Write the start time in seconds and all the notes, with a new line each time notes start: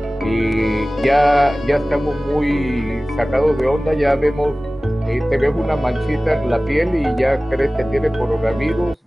Already playing: F#1 F#2 A3 E4 A4 C#5
0.04 E5
0.21 F#1 F#2 D4 G#4
0.40 A4
0.59 B4 C#5
0.78 D4
0.97 A3 D4 F#4 C#5
1.16 A4
1.32 D4 E4
1.53 C#5
1.70 A3 D4 F#4 B4 C#5
1.91 D4
2.09 G#4 A4
2.30 C#5
2.49 F#2 D4 F#4 A4
2.69 A4
2.89 C#5
3.09 D4
3.28 A3 C#4 D4 C#5
3.48 A4
3.67 D4
3.86 C#5
4.05 A3 D4 F#4 C#5
4.25 D4
4.44 F#4 A4
4.64 C#5
4.82 A1 A2 C#4 A4
5.02 E5
5.20 B4 G#5
5.40 A4
5.57 G#3 E4 F#4 C#5
5.78 E5
5.95 E4 A4
6.14 G#5
6.31 G#3 E4 C#5 E5
6.50 A4
6.68 D4 E5
6.87 G#5
7.04 A2 C#4 A4 F#5
7.23 E5
7.41 E4 G#5
7.59 A4
7.75 G#3 C#4 E4 C#5 E5
7.96 E5
8.14 D4 A4
8.32 G#5
8.49 G#3 E4 C#5
8.69 A4
8.87 F#4 E5